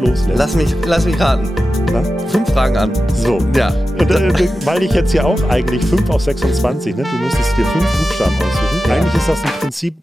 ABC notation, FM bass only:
X:1
M:4/4
L:1/16
Q:"Swing 16ths" 1/4=99
K:Gm
V:1 name="FM bass" clef=bass
F,,,3 G,,,2 z A,,,3 z C,,3 z3 | G,,,3 B,,,2 z C,,3 z D,,3 z3 | F,,,3 G,,,2 z A,,,3 z C,,2 z4 | G,,,3 B,,,2 z C,,3 z D,,3 z3 |]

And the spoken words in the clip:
loslässt. Lass mich, lass mich raten. Na? Fünf Fragen an. So. Ja. Und, äh, weil ich jetzt ja auch eigentlich 5 auf 26, ne? du müsstest dir fünf Buchstaben aussuchen. Ja. Eigentlich ist das ein Prinzip,